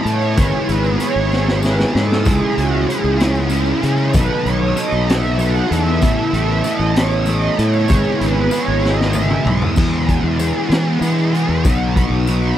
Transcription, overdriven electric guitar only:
Already playing: A3
0.04 B3 E4 A4
0.37 G#3 B3 E4 G#4
0.68 B3 E4 G#4
0.99 G#3 B3 E4 G#4
1.32 B3 E4 G#4
1.61 G#3 B3 E4 G#4
1.93 B3 E4 G#4
2.24 C#3 G#3 C#4 E4 G#4
2.56 C#4 E4 G#4
2.87 G#3 C#4 E4 G#4
3.18 C#4 E4 G#4
3.49 G#3 C#4 E4 G#4
3.81 C#4 E4 G#4
4.14 B2 D#3 F#3 B3 D#4 A4
4.45 F#3 B3 D#4 A4
4.76 F#3 B3 D#4 A4
5.07 F#3 B3 D#4 A4
5.38 F#3 B3 D#4 A4
5.70 F#3 B3 D#4 A4
6.02 A2 A3 B3 E4 A4
6.33 B3 E4 A4
6.64 A3 B3 E4 A4
6.94 B3 E4 A4
7.26 A3 B3 E4 A4
7.58 B3 E4 A4
7.88 G#3 B3 E4 G#4
8.20 B3 E4 G#4
8.50 G#3 B3 E4 G#4
8.81 B3 E4 G#4
9.13 G#3 B3 E4 G#4
9.45 B3 E4 G#4
9.75 E2 B2 E3 G#3 B3 G#4
10.07 E3 G#3 B3 G#4
10.38 E3 G#3 B3 G#4
10.69 E3 G#3 B3 G#4
11.00 E3 G#3 B3 G#4
11.33 E3 G#3 B3 G#4
11.64 B2 F#3 B3 D#4 F#4
11.95 B3 D#4 F#4
12.27 F#3 B3 D#4 F#4

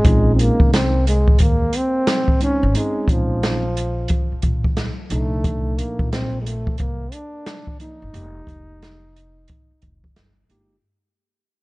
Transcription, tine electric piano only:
0.04 G#3 C4 C#4 D#4
2.40 G#3 C4 C#4 D#4
2.74 G#3 C4 C#4 D#4
5.10 A#2 F3 D4 D#4
7.79 F3 A#3 D4 D#4
8.13 G#3 A#3 D#4 G4
10.49 G#3 A#3 D#4 G4

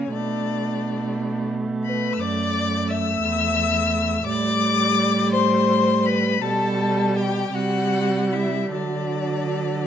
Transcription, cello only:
Already playing: C#3
0.13 B2
2.19 F#2
3.23 E2
4.25 A2
6.43 B2
7.53 C3
8.71 D3

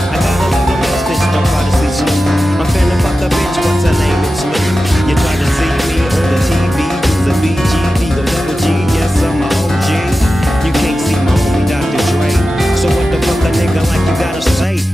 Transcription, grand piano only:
0.40 A#5
0.53 G#5
0.67 A5
0.81 C5
0.93 E5
1.06 A5
1.72 C4
1.97 D4
2.25 D4
2.50 E4
2.78 F4
3.04 D4
3.31 E4
3.57 F4
4.09 F#4
4.62 F4
4.90 D#4
5.96 B3
6.22 C4
6.75 C#4
7.27 D#4
8.34 F4
8.62 D4
8.87 E4
9.14 D4
9.40 C#4
10.20 A3
10.46 C#4
10.74 D4
10.99 E4
11.27 F4
11.53 D4
11.80 E4
12.05 F4
12.58 G4
13.11 F4
13.39 E4
14.45 C4

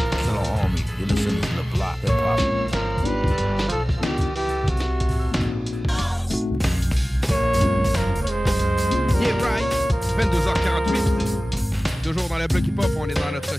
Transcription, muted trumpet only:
Already playing: A#4
2.09 C#5
2.74 A#4
3.06 B4
3.71 A4
3.99 A4
4.04 G4
4.36 G4
4.69 F#4
7.31 C#5
7.97 A#4
8.23 C#5
8.30 C5
9.14 A#4
9.61 C#5
9.93 A#4

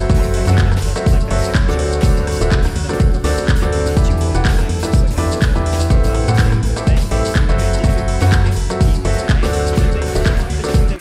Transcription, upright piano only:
0.10 F#3 C4 F#4 A4 E5
0.47 F#3 C4 F#4 A4 F#5
0.96 F#3 C4 F#4 A4 E5
1.31 F#3 C4 F#4 A4 E5
1.68 D3 C4 F#4 A4 D5
2.03 D3 C4 F#4 A4 D5
2.41 D3 C4 F#4 A4 E5
2.90 D3 C4 F#4 A4 D5
3.24 D3 C4 F#4 A4 D5
3.62 D3 C4 F#4 A4 D5
3.97 E3 D4 G4 B4 E5
4.35 E3 D4 G4 B4 F#5
4.83 E3 D4 G4 B4 E5
5.18 E3 D4 G4 B4 E5
5.55 E3 D4 G4 B4 E5
5.90 A2 C4 G4 A4 E5
6.28 A2 C4 G4 A4 F#5
6.76 A2 C4 G4 A4 E5
7.11 A2 C4 G4 A4 E5
7.49 F#3 C4 F#4 A4 E5
7.84 F#3 C4 F#4 A4 E5
8.22 F#3 C4 F#4 A4 F#5
8.70 F#3 C4 F#4 A4 E5
9.05 F#3 C4 F#4 A4 E5
9.43 D3 C4 F#4 A4 D5
9.78 D3 C4 F#4 A4 D5
10.15 D3 C4 F#4 A4 E5
10.64 D3 C4 F#4 A4 D5

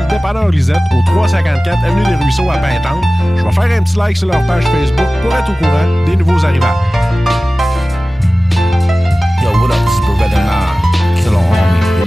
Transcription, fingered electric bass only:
Already playing: C2
0.42 F2
0.90 F2
1.72 A#1
2.21 C2
3.02 F2
3.51 F2
4.33 A#1
4.81 C2
5.63 F2
6.12 F2
6.94 A#1
7.42 C2
8.23 F2
8.72 F2
9.53 A#1
10.02 C2
10.83 F2
11.32 F2

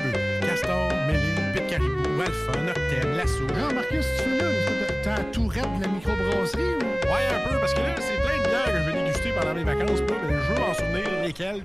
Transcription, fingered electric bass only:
0.13 G2
0.63 C2
1.11 G2
1.77 D2
2.26 A1
2.76 D2
3.24 A1
3.90 C2
4.40 G2
4.89 C#2
5.39 G#1
6.05 F#1
6.53 C#2
7.03 F#1
7.51 C#2
8.17 F#1
8.66 C#2
9.14 F#1
9.64 C#2
10.30 D2
10.78 A1

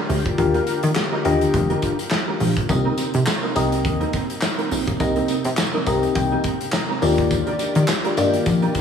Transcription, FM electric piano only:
0.38 D4 F4 G4 A#4 F5
1.12 A#4 D#5
1.25 D3 F4 G4 A#4 D#5
2.69 C4 D#4 G4 A#4 D#5
3.43 A#4 D#5
3.55 C4 D#4 G4 A#4 D#5
5.00 C4 D#4 G4 A#4 D#5
5.74 A#4 D#5
5.86 C4 D#4 G4 A#4 D#5
6.16 G5
6.73 A#5
7.02 A#3 D#4 F4 G4 D5
8.05 G4 D5
8.17 A#3 D#4 F4 G4 D5

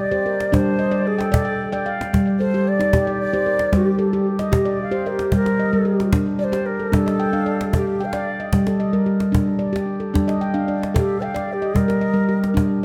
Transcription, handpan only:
0.11 G4 C5
0.26 A#4
0.52 G3 D4
0.79 D#5
0.91 D5
1.19 G5
1.32 D5
1.45 G5
1.72 D5 G5
1.86 F5
2.13 G3
2.41 A4
2.54 G4
2.79 D#4
2.94 G4
3.07 D5
3.33 G4 C5
3.46 A#4
3.73 G3
3.99 A4
4.13 G4
4.39 D#5
4.52 G4
4.65 D5
4.91 G4 C5
5.06 A#4
5.32 G3
5.46 A#4
5.59 D#5
5.73 G3 A#4
5.85 G4
6.13 D4
6.39 D5
6.52 G4
6.80 A4
6.92 G3 D4
7.06 D#5
7.20 G5
7.33 D4 F5
7.46 D5
7.73 A4
8.01 G5
8.13 D5
8.40 D#5
8.53 G3
8.67 A4
8.80 D#5
8.93 G3 A#4
9.06 G4
9.32 D4
9.59 D5
9.73 G4
10.00 A4
10.14 G3 D4
10.28 D#5
10.41 G5
10.54 D4 F5
10.68 D5
10.94 A4
11.22 G5
11.34 D5
11.62 D#5
11.75 G3
11.88 A#4
12.01 D#5
12.14 G3 A#4
12.29 G4
12.54 D4

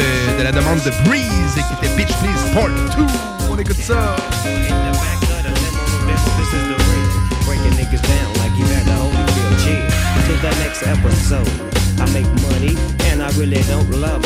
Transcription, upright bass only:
0.14 A#2
0.41 D2
0.53 D#2
0.93 muted upright bass stroke
1.31 D#2
1.70 C#2
1.97 D#2
2.09 A#1
2.34 A1
2.62 A#1
3.01 muted upright bass stroke
3.40 C#2
3.92 F2
4.30 A#2
4.57 A1
4.70 A#1
5.08 muted upright bass stroke
5.48 A#1
5.87 G#1
6.13 A#1
6.26 F1
6.53 A1
6.78 A#1
7.18 muted upright bass stroke
7.57 C#2
8.08 F2
8.47 A#2
8.73 D2
8.86 D#2
9.12 D#2
9.51 D#2
10.16 D#2
10.95 C#2
11.34 G#1
11.72 C#2
11.98 muted upright bass stroke
12.12 C2
12.51 muted upright bass stroke
12.64 F2
12.90 C2
13.02 C#2
13.29 D#2
13.67 muted upright bass stroke
13.81 F2

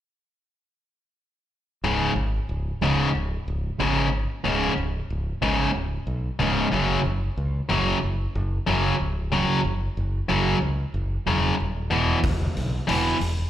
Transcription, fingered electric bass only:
1.84 C#1
2.16 G#1
2.49 C#1
2.81 C#1
3.15 C#1
3.48 C#1
3.80 G#1
4.45 C#1
4.78 C#1
5.10 C#1
5.43 G#1
5.75 C#1
6.07 B1
6.40 C#1
6.72 F#1
7.05 F#1
7.37 C#2
7.70 F#1
8.03 F#1
8.35 F#1
8.68 F#1
9.00 C#1
9.65 F#1
9.97 F#1
10.30 F#1
10.62 C#2
10.94 F#1
11.27 E1
11.60 D#1
11.92 E1
12.24 E1
12.57 B1
12.88 E1
13.21 E1

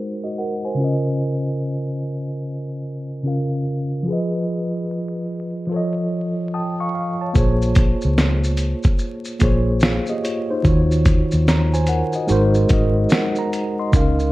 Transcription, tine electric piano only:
Already playing: G#3 D#4 F#4 A#4 C5
0.24 F#4 D#5
0.38 A#4 F#5
0.65 C5 G#5
0.75 C#3 C#4
0.79 F4 A#4
0.84 D#5
3.23 C#3 C#4 F4 A#4
3.28 F5
4.03 F3 F4
4.08 G#4 B4
4.13 D#5
5.66 F3 F4
5.71 A4 C#5
5.76 D#5
6.54 G5 A5 D#6
6.80 F5 C#6
6.94 F5
7.21 C#5 A5
7.33 A#3 F4 G#4 C5
7.38 C#5
9.39 A#3 F4 G#4 C5
9.44 C#5
9.83 G#4 F5
10.09 G4 D#5
10.24 F4 C#5
10.50 D#4 C5
10.63 D#3 D#4 F4 F#4
10.68 C#5
11.48 C#5 A#5
11.74 C5 G#5
11.89 A#4 F#5
12.15 F#4 D#5
12.27 G#3 D#4 F#4 A#4
12.32 C5
12.69 G#3 D#4 F#4 A#4
12.73 D#5
13.12 A#4 F#5
13.39 A#5
13.80 D#5 C6
13.92 C#3 C#4 D#4 A#4
13.97 F5

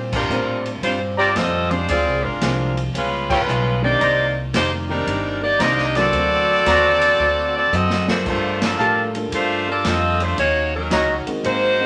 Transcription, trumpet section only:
1.18 G4 C5 D5 A#5
3.30 F4 B4 C#5 G5
4.01 D#4 C5 D5 A#5
5.60 D#4 C5 D5 A#5
6.66 F#4 C5 D5 A#5
8.79 G4 A#4 F5 A5
10.91 F#4 C#5 D#5 A#5

